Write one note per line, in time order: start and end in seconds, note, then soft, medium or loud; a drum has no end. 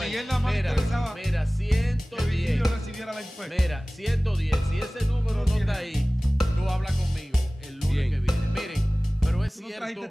0.13 closed hi-hat soft
0.30 0.72 F#1 medium
0.30 closed hi-hat medium
0.77 1.03 A1 medium
0.77 kick loud
0.77 cross-stick loud
0.77 closed hi-hat loud
1.06 closed hi-hat soft
1.24 1.66 G#1 medium
1.24 closed hi-hat medium
1.71 1.97 A1 medium
1.71 kick loud
1.71 closed hi-hat medium
1.99 closed hi-hat medium
2.18 2.44 E1 medium
2.18 cross-stick medium
2.18 closed hi-hat medium
2.46 2.63 A1 medium
2.46 closed hi-hat soft
2.65 kick loud
2.65 cross-stick loud
2.65 closed hi-hat medium
2.94 closed hi-hat medium
3.12 open hi-hat medium
3.42 closed hi-hat soft
3.59 kick loud
3.59 closed hi-hat loud
3.87 closed hi-hat medium
4.06 4.48 F#1 loud
4.06 closed hi-hat medium
4.35 closed hi-hat soft
4.52 4.78 F#1 loud
4.52 kick loud
4.52 cross-stick loud
4.52 closed hi-hat medium
4.81 cross-stick medium
4.81 closed hi-hat medium
5.00 5.41 G#1 medium
5.00 closed hi-hat medium
5.28 closed hi-hat soft
5.47 5.72 A1 loud
5.47 kick loud
5.47 closed hi-hat loud
5.74 closed hi-hat soft
5.94 6.19 B1 medium
5.94 closed hi-hat medium
6.22 6.39 C#2 medium
6.22 closed hi-hat soft
6.40 6.82 A1 loud
6.40 kick loud
6.40 cross-stick loud
6.40 closed hi-hat medium
6.69 closed hi-hat soft
6.87 7.13 F1 medium
6.87 open hi-hat medium
7.17 closed hi-hat soft
7.34 kick loud
7.34 closed hi-hat loud
7.63 closed hi-hat soft
7.81 8.23 F#1 loud
7.81 closed hi-hat medium
8.28 8.54 A1 medium
8.28 kick loud
8.28 cross-stick loud
8.28 closed hi-hat loud
8.57 cross-stick medium
8.57 closed hi-hat medium
8.75 9.16 G#1 medium
8.75 closed hi-hat medium
9.04 closed hi-hat soft
9.22 9.48 A1 loud
9.22 kick loud
9.22 closed hi-hat medium